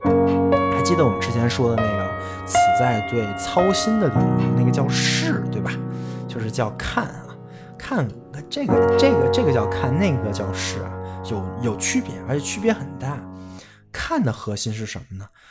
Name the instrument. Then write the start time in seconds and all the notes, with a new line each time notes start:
grand piano
Already playing: C#5
0.04 F#2 C#3 A#3
0.52 C#5
1.78 D#5
2.55 F5
3.59 D#5
4.15 B2 D#3 F#3
8.68 F#2 F#3 A#3
8.73 C#4 A#4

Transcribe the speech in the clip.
还记得我们之前说的那个“此在对操心的领悟”，那个叫“视”，对吧？就是叫看啊，看这个这个这个叫看，那个叫视啊，有有区别，而且区别很大。看的核心是什么呢？